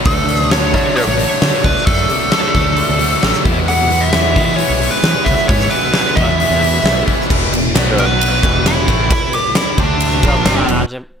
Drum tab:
CC |----------------|----------------|----------------|----------------|
RD |----------------|----------------|----------------|----------------|
HH |o-o-o-o-o-o-o-o-|o-o-o-o-o-o-o-o-|o-o-o-o-o-o-o-o-|o-o-o-o-o-o-o-o-|
SD |---oo-------o---|----o-------o---|----o-------o---|-o--o-------o---|
BD |o-----o-------o-|o-----o-------o-|------o-------o-|o-----o-------o-|

CC |x---------------|----------------|
RD |--x-x-x-x-x-x-x-|x-x-x-x-x-x-x-x-|
HH |----------------|----------------|
SD |----o-------o---|----o-------o---|
BD |o---------o---o-|o-----o---o-----|